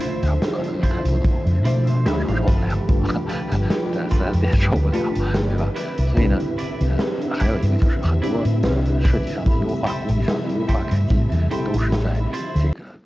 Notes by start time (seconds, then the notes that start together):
Already playing: D3 F3 A3 D4 E4 F4 C5 E5
0.00 E4 F4 C5, closed hi-hat
0.23 D2, closed hi-hat
0.42 snare, closed hi-hat
0.64 closed hi-hat
0.83 E4 F4 C5, kick, closed hi-hat
1.05 C2, closed hi-hat
1.24 kick, closed hi-hat
1.46 F2, closed hi-hat
1.64 B2 F3 A3 D4 E4 F4 C5 D5 E5, closed hi-hat
1.87 C5, closed hi-hat
2.06 D2 F3 A3 D4 G4 E5 B5, snare, closed hi-hat
2.28 A1 F5, closed hi-hat
2.47 G1 A3 F4 G4 A4 B4, kick, closed hi-hat
2.70 closed hi-hat
2.87 G1 A3 D4 F4 G4 B4, kick, closed hi-hat
3.10 closed hi-hat
3.29 F4 A4 B4, closed hi-hat
3.52 G1, closed hi-hat
3.70 snare, closed hi-hat
3.93 closed hi-hat
4.11 F4 A4 B4, kick, closed hi-hat
4.33 F2, closed hi-hat
4.52 G2, kick, closed hi-hat
4.75 D2, closed hi-hat
4.93 A3 D4 F4 G4 A4 B4, closed hi-hat
5.15 G1, closed hi-hat
5.34 snare, closed hi-hat
5.58 closed hi-hat
5.76 D3 C4 E4 B4 D5 E5, closed hi-hat
5.98 C2, closed hi-hat
6.16 C2 C4 D4 E4 G4 B4, kick, closed hi-hat
6.40 closed hi-hat
6.58 E4 B4 D5, closed hi-hat
6.81 C2, closed hi-hat
6.99 snare, closed hi-hat
7.21 closed hi-hat
7.40 E4 B4 D5, kick, closed hi-hat
7.63 G2, closed hi-hat
7.82 kick, closed hi-hat
8.03 E2, closed hi-hat
8.22 C4 D4 E4 G4 B4 D5, closed hi-hat
8.45 A2, closed hi-hat
8.63 C2 C4 D4 E4 G4 B4, snare, closed hi-hat
8.85 closed hi-hat
9.04 E4 B4 D5, kick, closed hi-hat
9.27 closed hi-hat
9.45 A1 C3 G3 A3 C4 E4 G4 B5, kick, closed hi-hat
9.69 closed hi-hat
9.86 G4 A4 C5, closed hi-hat
10.09 A1, closed hi-hat
10.28 snare, closed hi-hat
10.49 closed hi-hat
10.69 G4 A4 C5, kick, closed hi-hat
10.91 G2, closed hi-hat
11.10 A2, kick, closed hi-hat
11.32 E2, closed hi-hat
11.50 A3 C4 E4 G4 A4 C5 B5, closed hi-hat
11.74 A1, closed hi-hat
11.92 snare, closed hi-hat
12.15 closed hi-hat
12.33 D3 F3 E4 F4 C5, closed hi-hat
12.56 D2, closed hi-hat